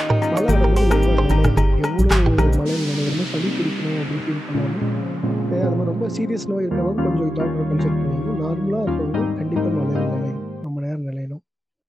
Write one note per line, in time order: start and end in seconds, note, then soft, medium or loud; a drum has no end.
0.00 0.47 D#3 medium
0.00 0.45 A#3 medium
0.00 0.46 C#4 medium
0.00 0.51 D#4 loud
0.00 0.47 F4 medium
0.00 2.61 G4 loud
0.10 0.18 G4 medium
0.10 0.18 A#4 medium
0.10 mid tom loud
0.21 0.39 G3 medium
0.21 0.39 A#3 medium
0.21 0.39 C#4 medium
0.21 0.39 F4 medium
0.21 high agogo medium
0.21 shaker medium
0.37 0.45 A#4 medium
0.37 0.45 C#5 medium
0.37 shaker medium
0.48 1.26 G#1 loud
0.48 0.87 G3 medium
0.48 2.63 G3 medium
0.48 0.87 A#3 medium
0.48 0.87 C4 medium
0.48 2.63 C4 medium
0.48 0.87 D#4 loud
0.48 0.76 G4 loud
0.48 high agogo medium
0.48 shaker medium
0.64 0.73 G4 medium
0.64 0.72 A#4 medium
0.76 1.80 G4 loud
0.76 0.86 G#4 medium
0.76 0.86 C5 medium
0.76 open hi-hat medium
0.76 shaker medium
0.91 1.27 G3 medium
0.91 1.27 A#3 medium
0.91 1.27 C4 medium
0.91 1.27 D#4 medium
0.91 cross-stick loud
0.91 high agogo medium
0.91 shaker medium
1.03 shaker medium
1.18 1.27 G#4 medium
1.18 1.26 C5 medium
1.29 1.50 G#1 medium
1.29 1.55 G3 medium
1.29 1.55 A#3 medium
1.29 1.55 C4 medium
1.29 1.55 D#4 medium
1.29 1.41 G4 medium
1.29 1.40 A#4 medium
1.29 high agogo medium
1.29 shaker medium
1.44 cross-stick loud
1.44 mid tom loud
1.44 shaker medium
1.57 1.77 G1 loud
1.57 1.76 D#4 medium
1.57 1.75 G#4 medium
1.57 high agogo medium
1.57 shaker medium
1.84 cross-stick loud
1.84 high agogo medium
1.84 shaker medium
1.99 2.08 A#1 loud
1.99 shaker medium
2.11 2.31 G#1 medium
2.11 cross-stick loud
2.11 clap loud
2.11 low woodblock medium
2.11 shaker medium
2.26 2.35 D#4 medium
2.26 2.34 G4 medium
2.26 mid tom medium
2.38 2.58 A#1 loud
2.38 2.55 G3 medium
2.38 2.55 A#3 medium
2.38 2.55 C4 medium
2.38 2.55 D#4 medium
2.38 2.48 G4 medium
2.38 2.48 A#4 medium
2.38 cross-stick loud
2.38 high agogo medium
2.38 shaker medium
2.53 shaker medium
2.65 4.52 C3 medium
2.65 2.82 G3 medium
2.65 4.53 G3 medium
2.65 4.53 A#3 medium
2.65 2.82 A#3 medium
2.65 2.82 C4 medium
2.65 4.52 D#4 medium
2.65 2.82 D#4 medium
2.65 4.52 C5 medium
2.65 downlifter medium
3.07 3.43 G3 medium
3.07 3.43 A#3 medium
3.07 3.44 C4 medium
3.07 3.44 D#4 medium
3.46 3.71 G3 medium
3.46 3.71 A#3 medium
3.46 3.71 C4 medium
3.46 3.72 D#4 medium
4.54 4.71 A#2 medium
4.54 6.68 A#2 medium
4.54 6.68 C#3 medium
4.54 6.68 F3 medium
4.54 6.68 G#3 medium
4.54 4.71 G#3 medium
4.54 4.71 C4 medium
4.54 4.71 C#4 medium
4.54 4.72 F4 medium
4.54 6.68 C5 medium
4.81 4.98 A#2 medium
4.81 4.98 G#3 medium
4.81 4.98 C4 medium
4.81 4.98 C#4 medium
4.81 4.99 F4 medium
5.23 5.59 A#2 medium
5.23 5.60 G#3 medium
5.23 5.60 C4 medium
5.23 5.60 C#4 medium
5.23 5.60 F4 medium
5.63 5.88 A#2 medium
5.63 5.88 G#3 medium
5.63 5.88 C4 medium
5.63 5.88 C#4 medium
5.63 5.88 F4 medium
6.70 9.11 D#2 medium
6.70 6.87 D#2 medium
6.70 10.64 D#3 medium
6.70 9.11 G3 medium
6.70 6.88 G3 medium
6.70 6.88 A#3 medium
6.70 6.88 C#4 medium
6.70 9.11 F4 medium
6.70 6.88 F4 medium
6.70 9.11 C#5 medium
6.98 7.14 D#2 medium
6.98 7.15 G3 medium
6.98 7.15 A#3 medium
6.98 7.15 C#4 medium
6.98 7.15 F4 loud
7.39 7.76 D#2 medium
7.39 7.76 G3 medium
7.39 7.76 A#3 medium
7.39 7.76 C#4 medium
7.39 7.76 F4 medium
7.79 8.04 D#2 medium
7.79 8.04 G3 medium
7.79 8.04 A#3 medium
7.79 8.04 C#4 medium
7.79 8.04 F4 medium
8.87 9.04 D#2 medium
8.87 9.04 G3 medium
8.87 9.04 A#3 medium
8.87 9.04 C#4 medium
8.87 9.04 F4 medium
9.14 9.31 G#2 medium
9.14 10.64 G#2 medium
9.14 9.31 G3 medium
9.14 9.31 A#3 medium
9.14 10.64 A#3 medium
9.14 9.31 C4 medium
9.14 9.31 D#4 medium
9.14 10.64 G4 medium
9.14 10.64 C5 medium
9.56 9.92 G#2 medium
9.56 9.92 G3 medium
9.56 9.92 A#3 medium
9.56 9.92 C4 medium
9.56 9.92 D#4 medium
9.95 10.20 G#2 medium
9.95 10.20 G3 medium
9.95 10.20 A#3 medium
9.95 10.20 C4 medium
9.95 10.20 D#4 medium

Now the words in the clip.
மழை வரும்போது லைவா நினையணும். எவ்வளவு மழையில நினைக்கிறோமோ சளி பிடிக்கணும் அப்படின்னு ஃபீல் பண்ணாம அந்த மாதிரி ரொம்ப சீரியஸ் நோய் இருக்கிறவங்க கொஞ்சம் டாக்டரை கன்சல்ட் பண்ணீங்க நார்மலா இருக்கவங்க கண்டிப்பா மழையில நினையணும். ரொம்ப நேரம் நினையணும்.